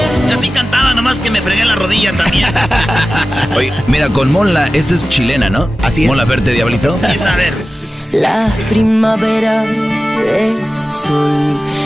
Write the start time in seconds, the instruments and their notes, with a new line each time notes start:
0.04 picked electric bass G1, distorted electric guitar G2 D3 G3, crash
0.43 snare, crash
0.81 picked electric bass D1, distorted electric guitar D2 A2 D3, kick, crash
1.19 picked electric bass D1, distorted electric guitar D2 A2 D3, crash
1.59 crash
1.96 picked electric bass C2, distorted electric guitar C3 G3 C4, snare, crash
2.35 picked electric bass D1, distorted electric guitar D2 A2, kick, crash
2.73 picked electric bass A1, distorted electric guitar A2 E3 A3, kick, crash
3.11 picked electric bass G1, distorted electric guitar G2 D3 G3, crash
3.51 snare, crash
3.88 picked electric bass D1, distorted electric guitar D2 A2 D3, kick, crash
4.25 picked electric bass D1, distorted electric guitar D2 A2 D3, crash
4.64 crash
5.02 picked electric bass C2, distorted electric guitar C3 G3 C4, snare, crash
5.41 picked electric bass D1, distorted electric guitar D2 A2, kick, crash
5.60 kick
5.79 picked electric bass A1, distorted electric guitar A2 E3 A3, kick, snare
5.98 kick
6.17 picked electric bass G1, distorted electric guitar G2 D3 G3
6.37 kick
6.56 picked electric bass C2, distorted electric guitar C3 G3 C4, snare
6.94 picked electric bass G1, distorted electric guitar G2 D3 G3, snare
7.15 snare
7.32 picked electric bass D1, distorted electric guitar D2 A2 D3, kick, snare
8.47 picked electric bass D1, distorted electric guitar D2 A2 D3, kick, crash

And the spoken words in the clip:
Y así cantaba, nomás que me fregué la rodilla también. Oye, mira, con Monla, esta es chilena, ¿no? Así es. Monla Verte Diablito. A ver. La primavera, el sol